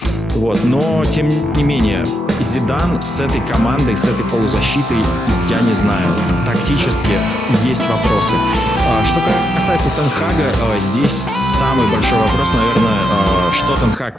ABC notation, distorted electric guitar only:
X:1
M:7/8
L:1/8
Q:1/4=120
K:Edor
V:1 name="Distorted electric guitar" clef=bass
[A,,E,A,]2 [A,,E,A,] [E,A,] [A,,E,A,]2 [A,,E,A,] | [E,,B,,E,]2 [E,,B,,E,] [B,,E,] [E,,B,,E,]2 [E,,B,,E,] | [=C,G,=C]2 [C,G,C] [G,C] [C,G,C]2 [C,G,C] | [=F,,=C,=F,]2 [F,,C,F,] [C,F,] [F,,C,F,]2 [F,,C,F,] |
A, B, A, B, A E B, | E, B, E, B, G E B, | =C, G, G, =C G E C | =F, =C F, C A D C |]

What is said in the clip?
Вот. Но, тем не менее, Зидан с этой командой, с этой полузащитой, я не знаю, тактически есть вопросы. А, что касается Тенхага, а, здесь самый большой вопрос, наверное, а, что Тенхаг